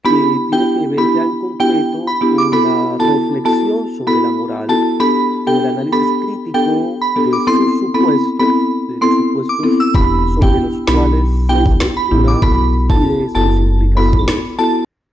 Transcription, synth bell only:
\new Staff \with { instrumentName = "Synth bell" } { \time 4/4 \key e \minor \tempo 4 = 97 b''8 r16 g''16 r8 b''16 r8. g''16 r8 b''16 r16 d'''16 | b''8 r16 a''16 r8 a''16 r8. b''16 r8. a''16 r16 | b''8 r16 g''16 r8 b''16 r8. g''16 r8 b''16 r16 d'''16 | c'''8 r16 b''16 r8 b''16 r8. c'''16 r8 d'''16 r16 e'''16 |
b''8 r16 g''16 r8 b''16 r8. g''16 r8 b''16 r16 d'''16 | b''8 r16 a''16 r8 a''16 r8. b''16 r8. a''16 r16 | }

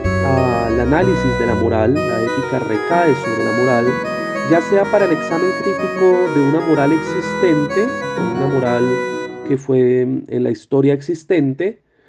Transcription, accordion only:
\new Staff \with { instrumentName = "Accordion" } { \time 6/8 \key b \major \tempo 4. = 125 cis''4 dis''4 cis''8 ais'8 | b'2 r4 | dis''4 b'8 ais'4 gis'8 | ais'4 cis''8 cis''4. |
b'8 dis''4 cis''8 b'4 | ais'8 dis''4 cis''4 cis''8 | dis''8 cis''8 b'8 ais'4 gis'8 | ais'4 b'8 b'4. |
cis''8 cis''8 b'8 ais'8 fis'8 ais'8 | b'2 r4 | }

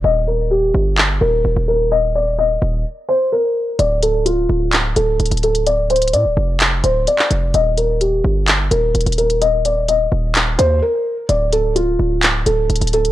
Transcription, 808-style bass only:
\new Staff \with { instrumentName = "808-style bass" } { \clef bass \time 4/4 \key ees \lydian \tempo 4 = 128 ees,,4. g,,4 ees,,8 ees,,16 ees,,8.~ | ees,,4. ees,,8 r2 | d,,4. d,,4 d,,8 d,,16 d,,8.~ | d,,4 a,16 d,,16 f,,4 d,,8 r8 f,,8 |
ees,,4. g,,4 ees,,8 ees,,16 ees,,8.~ | ees,,4. ees,,4 ees,8 r4 | d,,4. d,,4 d,,8 d,,16 d,,8. | }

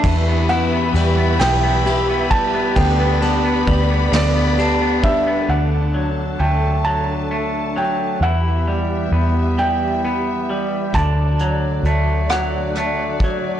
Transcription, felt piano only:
\new Staff \with { instrumentName = "Felt piano" } { \time 6/8 \key d \mixolydian \tempo 4. = 44 r8 fis''4 g''4 a''8 | g''4. d''4 e''8 | fis''4 g''8 a''4 g''8 | fis''4. g''4. |
a''4. fis''4. | }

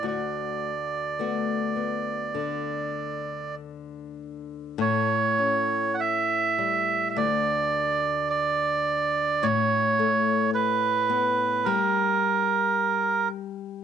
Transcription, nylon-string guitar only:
\new Staff \with { instrumentName = "Nylon-string guitar" } { \time 4/4 \key a \mixolydian \tempo 4 = 53 <d, fis'>4 <a b fis'>8 b8 d2 | a,8 cis'4 g8 d,2 | a,8 a4 b8 g2 | }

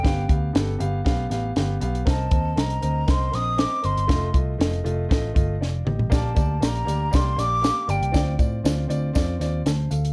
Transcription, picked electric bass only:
\new Staff \with { instrumentName = "Picked electric bass" } { \clef bass \time 4/4 \key bes \major \tempo 4 = 118 g,,8 d,8 g,,8 g,,8 b,,8 a,,8 g,,8 b,,8 | c,8 ees,8 c,8 d,8 c,8 bes,,8. r16 g,,16 g,,16 | f,,8 c,8 f,,8 f,,8 a,,8 g,,8 f,,8 a,,8 | bes,,8 d,8 bes,,8 d,8 c,8 bes,,8. r16 g,,16 c,16 |
d,8 a,8 d,8 d,8 f,8 ees,8 d,8 d,8 | }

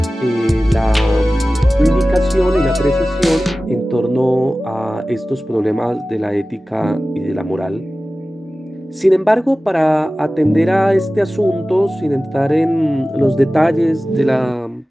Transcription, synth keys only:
\new Staff \with { instrumentName = "Synth keys" } { \time 4/4 \key fis \phrygian \tempo 4 = 66 << { r1 | r1 | r2 r8. e''16 <fis' d''>16 <d' b'>8 r16 | r1 | } \\ { <g a cis' e' a'>2 <fis b cis' e' b'>2 | <fis a d' a'>2.~ <fis a d' a'>8 <e b cis' d' a'>8~ | <e b cis' d' a'>2.~ <e b cis' d' a'>8 <a, fis a cis' e' a'>8~ | <a, fis a cis' e' a'>2~ <a, fis a cis' e' a'>8 <a, cis fis a e' g' a'>4 <cis g a e' a'>8 | } >> }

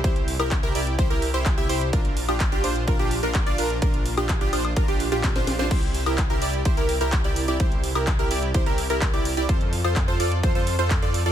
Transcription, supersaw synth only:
\new Staff \with { instrumentName = "Supersaw synth" } { \time 4/4 \key c \mixolydian \tempo 4 = 127 <e' g' c''>8. <e' g' bes'>16 r16 <e' g' bes'>16 <e' g' d''>8 <e' g' c''>16 <e' g' bes'>8 <e' g' c''>8 <e' g' e''>16 <e' g' c''>8 | <d' f' bes'>8. <d' f' g'>16 r16 <d' f' g'>16 <d' f' c''>8 <d' f' bes'>16 <d' f' g'>8 <d' f' bes'>8 <d' f' d''>16 <d' f' bes'>8 | <d' f' bes'>8. <d' f' g'>16 r16 <d' f' g'>16 <d' f' c''>8 <d' f' bes'>16 <d' f' g'>8 <d' f' g'>8 <d' f' c''>8 <d' f' c''>16 | <e' g' c''>8. <e' g' bes'>16 r16 <e' g' bes'>16 <e' g' d''>8 <e' g' c''>16 <e' g' bes'>8 <e' g' bes'>8 <e' g' d''>8 <e' g' d''>16 |
<e' c''>8. <e' g' bes'>16 r16 <e' g' bes'>16 <e' g' d''>8 <e' g' c''>16 <e' g' bes'>8 <e' g' bes'>8 <e' g' d''>8 <e' g' d''>16 | <f' a' c''>8. <f' a' c''>16 r16 <f' a' c''>16 <f' a' d''>8 <f' a' c''>16 <f' a' c''>8 <f' a' c''>8 <f' a' d''>8 <f' a' d''>16 | }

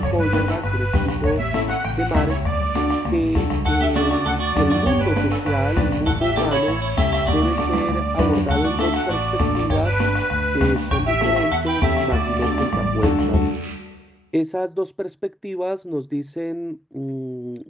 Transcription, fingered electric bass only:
\new Staff \with { instrumentName = "Fingered electric bass" } { \clef bass \time 4/4 \key d \major \tempo 4 = 198 g,,2 g,,4 b,,4 | a,,2 a,,4 cis,4 | d,2 d,8 a,,8 b,,8 cis,8 | d,2 d,4 fis,4 |
g,,2 g,,4 b,,4 | a,,2 a,,4 cis,4 | d,2 d,4 fis,4 | d,2 a,,4 a,,4 |
g,,2 d,4 d,4 | a,,2 e,4 e,4 | d,2 a,,4 e,8 d,8 | d,8 r2. r8 | }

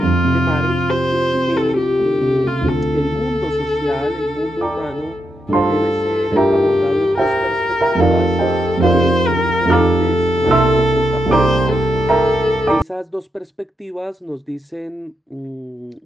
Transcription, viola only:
\new Staff \with { instrumentName = "Viola" } { \time 3/4 \key g \dorian \tempo 4 = 71 f'4 c''8. a'16 g'8. f'16 | a'2~ a'8 r8 | a'4 g'4 bes'4 | a'4 c''8 bes'8 a'4~ |
a'4 c''8 a'4. | }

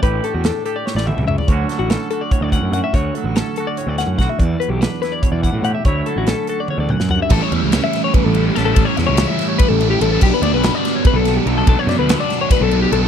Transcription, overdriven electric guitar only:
\new Staff \with { instrumentName = "Overdriven electric guitar" } { \time 7/8 \key a \mixolydian \tempo 4 = 144 r2. r8 | r2. r8 | r2. r8 | r2. r8 |
r2. r8 | <a, e g cis' e'>8 <g cis' e'>8 <a, e g cis' e'>4. <g cis' e'>8 <e g cis' e'>8 | <a, e g cis' e'>8 <g cis' e'>8 <a, e g cis' e'>4. <g cis' e'>8 <e g cis' e'>8 | <b, g b d'>8 <g b d'>8 <b, g b d'>4. <g b d'>8 <b, g b d'>8 |
<b, fis b d'>8 <fis b d'>8 <b, fis b d'>4. <fis b d'>8 <b, fis b d'>8 | }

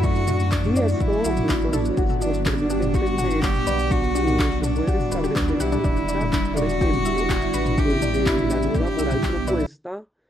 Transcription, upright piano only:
\new Staff \with { instrumentName = "Upright piano" } { \time 4/4 \key e \minor \tempo 4 = 124 d'8 d'8 d'8 d''8 d'8 fis'8 d'8 d'8 | fis'8 d''8 d'8 g'8 d'8 d'8 d'8 d''8 | d'8 g'8 d'8 d'8 fis'8 d''8 d'8 g'8 | d'8 d'8 d'8 d''8 d'8 g'8 d'8 d'8 |
e'8 d''8 d'8 g'8 d'8 d'8 d'8 d''8 | }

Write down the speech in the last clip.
Y esto entonces nos permite entender que se pueden establecer críticas, por ejemplo, desde la nueva moral propuesta